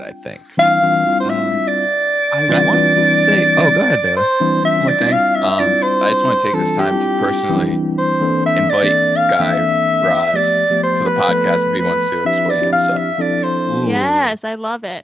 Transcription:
0.57 0.77 E3 medium
0.57 0.78 G3 medium
0.57 0.78 C4 medium
0.57 0.78 D4 medium
0.57 0.78 E4 medium
0.57 1.15 F5 loud
0.82 1.02 E3 medium
0.82 1.02 G3 medium
0.82 1.02 C4 medium
0.82 1.02 D4 medium
0.82 1.02 F4 medium
1.07 1.83 G3 medium
1.07 1.83 C4 medium
1.07 1.83 D4 soft
1.07 1.83 E4 medium
1.07 1.83 F4 medium
1.20 1.31 C5 medium
1.29 1.69 E5 medium
1.68 4.16 D5 medium
2.49 2.68 E3 medium
2.49 2.68 G3 medium
2.49 2.68 C4 medium
2.49 2.68 D4 medium
2.49 2.68 F4 medium
2.72 2.92 E3 medium
2.72 2.92 G3 medium
2.72 2.92 C4 medium
2.72 2.92 D4 medium
2.72 2.92 F4 medium
2.96 3.73 E3 medium
2.96 3.73 G3 medium
2.96 3.73 C4 medium
2.96 3.73 D4 medium
2.96 3.73 E4 medium
4.17 4.60 C5 medium
4.40 4.59 E3 medium
4.40 4.59 G3 medium
4.40 4.59 C4 medium
4.40 4.60 D4 medium
4.40 4.60 E4 medium
4.63 4.92 E3 medium
4.63 4.92 G3 medium
4.63 4.92 C4 soft
4.63 4.92 D4 medium
4.63 4.93 F4 medium
4.63 4.89 E5 medium
4.88 5.14 D5 medium
5.00 5.48 G3 medium
5.00 5.48 C4 medium
5.00 5.48 D4 medium
5.00 5.47 E4 medium
5.00 5.48 F4 medium
5.12 5.37 F5 medium
5.35 5.61 E5 medium
5.59 6.35 G3 medium
5.59 6.35 C4 medium
5.59 6.35 D4 medium
5.59 6.35 E4 medium
5.59 6.35 F4 medium
5.59 5.84 D5 medium
5.82 6.56 C5 medium
6.53 6.82 E3 medium
6.53 6.82 G3 medium
6.53 6.83 C4 medium
6.53 6.82 D4 medium
6.53 6.83 F4 medium
6.53 6.81 A4 medium
6.79 7.73 G4 medium
6.91 7.38 G3 medium
6.91 7.38 C4 medium
6.91 7.38 D4 medium
6.91 7.38 E4 medium
6.91 7.39 F4 medium
7.50 8.20 E3 medium
7.50 8.21 G3 medium
7.50 8.20 C4 medium
7.50 8.20 D4 medium
7.50 8.21 E4 medium
7.98 8.42 C5 medium
8.21 8.68 E3 medium
8.21 8.68 A#3 medium
8.21 8.68 C4 medium
8.21 8.68 D4 medium
8.21 8.69 A4 medium
8.46 8.71 E5 medium
8.70 9.18 D5 medium
8.82 9.29 E3 medium
8.82 9.29 A#3 medium
8.82 9.29 C4 medium
8.82 9.29 D4 medium
8.82 9.29 A4 medium
9.16 9.43 F5 medium
9.39 10.16 E3 medium
9.39 10.16 A#3 medium
9.39 10.16 C4 medium
9.39 10.16 D4 medium
9.39 10.16 A4 medium
9.39 10.38 E5 medium
10.33 10.63 F3 medium
10.33 10.63 A3 soft
10.33 10.63 B3 soft
10.33 10.63 G4 medium
10.33 10.83 D5 medium
10.70 11.18 F3 medium
10.70 11.18 A3 medium
10.70 11.18 B3 medium
10.70 11.18 G4 medium
10.83 11.07 C5 medium
11.06 11.77 B4 medium
11.28 12.05 F3 medium
11.28 12.06 A3 medium
11.28 12.05 B3 medium
11.28 12.06 A4 medium
11.79 12.22 B4 medium
12.25 12.54 F3 medium
12.25 12.54 C4 soft
12.25 12.54 D4 medium
12.25 12.54 E4 medium
12.25 12.54 G4 medium
12.25 12.52 E5 medium
12.50 12.72 D5 medium
12.61 13.09 F3 medium
12.61 13.09 C4 medium
12.61 13.09 D4 medium
12.61 13.09 E4 medium
12.61 13.09 G4 medium
12.73 12.98 F5 medium
12.97 13.23 E5 medium
13.18 13.95 F3 medium
13.18 13.95 C4 medium
13.18 13.96 D4 medium
13.18 13.96 E4 medium
13.18 13.96 A4 medium
13.18 13.45 D5 medium
13.44 13.88 C5 medium

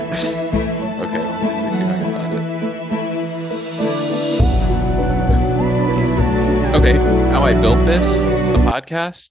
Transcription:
0.00 0.83 E3 medium
0.00 4.35 E3 medium
0.00 4.35 E4 medium
0.00 0.11 A4 medium
0.00 4.35 B4 medium
0.00 0.83 E5 medium
0.00 4.35 E5 medium
0.00 1.09 F#5 soft
0.22 0.30 A3 soft
0.22 0.31 E4 soft
0.22 0.41 E4 medium
0.22 0.31 B4 soft
0.52 0.60 A3 medium
0.52 0.71 A3 medium
0.52 0.81 A3 medium
0.52 0.81 E4 medium
0.52 taiko soft
0.82 1.72 A3 medium
0.82 2.57 C#5 soft
0.82 1.72 A5 medium
1.12 1.20 A3 soft
1.12 1.20 E4 soft
1.12 1.20 B4 soft
1.12 1.31 B4 medium
1.41 1.49 A3 soft
1.41 1.70 A3 soft
1.41 1.60 A3 medium
1.41 1.70 E4 soft
1.71 2.01 F#3 soft
1.71 1.80 A3 soft
1.71 1.79 B3 soft
1.71 1.90 E4 soft
1.71 1.80 A4 soft
1.71 2.02 F#5 medium
2.01 3.80 E3 soft
2.01 2.09 A3 soft
2.01 2.29 A3 soft
2.01 2.20 A3 medium
2.01 2.29 E4 soft
2.01 3.79 E5 soft
2.01 cymbal swell soft
2.31 2.39 A3 soft
2.31 2.40 B3 soft
2.31 2.39 A4 soft
2.31 2.50 A4 soft
2.61 2.69 A3 soft
2.61 2.69 E4 soft
2.61 2.80 E4 soft
2.61 2.69 B4 soft
2.90 3.18 A3 soft
2.90 2.99 A3 soft
2.90 3.09 A3 medium
2.90 3.18 E4 soft
3.50 3.59 A3 soft
3.50 3.58 E4 soft
3.50 3.58 B4 soft
3.50 3.68 B4 soft
3.78 4.36 D3 soft
3.78 3.88 A3 soft
3.78 4.08 A3 soft
3.78 3.98 A3 medium
3.78 4.08 E4 soft
3.78 4.35 D5 medium
4.10 4.18 A3 soft
4.10 4.18 B3 soft
4.10 4.28 E4 soft
4.10 4.18 A4 soft
4.38 8.71 B1 medium
4.38 8.71 F#3 medium
4.38 5.58 F#3 medium
4.38 8.71 F#3 medium
4.38 4.57 B3 medium
4.38 8.71 D4 soft
4.38 8.71 D4 medium
4.38 8.71 F#4 medium
4.38 8.71 B4 medium
4.38 8.71 D5 soft
4.38 5.55 F#5 medium
4.38 taiko medium
4.38 impact medium
4.70 4.87 F#4 medium
4.98 5.17 D4 medium
4.98 6.73 B4 soft
5.29 5.47 B3 medium
5.29 taiko medium
5.58 6.18 B3 medium
5.58 5.86 D4 medium
5.58 6.19 B5 loud
5.88 6.18 E4 medium
5.88 6.06 B4 medium
6.17 6.62 A3 medium
6.17 6.36 B3 medium
6.17 6.77 F#4 medium
6.17 6.62 A5 medium
6.17 taiko medium
6.48 6.66 D4 medium
6.64 6.78 G3 medium
6.64 6.79 G5 medium
6.77 7.36 F#3 medium
6.77 6.96 B3 medium
6.77 7.07 D4 medium
6.77 7.35 F#5 medium
6.77 taiko medium
7.06 8.71 A3 soft
7.06 7.37 E4 medium
7.06 7.25 F#4 medium
7.06 8.71 A4 soft
7.36 7.96 E3 medium
7.36 7.55 D4 medium
7.36 7.96 F#4 medium
7.36 7.94 E5 medium
7.67 7.85 B3 medium
7.67 taiko medium
7.96 8.56 D3 medium
7.96 8.25 G4 medium
7.96 8.55 D5 medium
8.26 8.56 F#4 medium
8.26 8.44 B4 medium
8.55 8.71 B3 medium
8.55 8.71 D4 medium
8.55 taiko medium

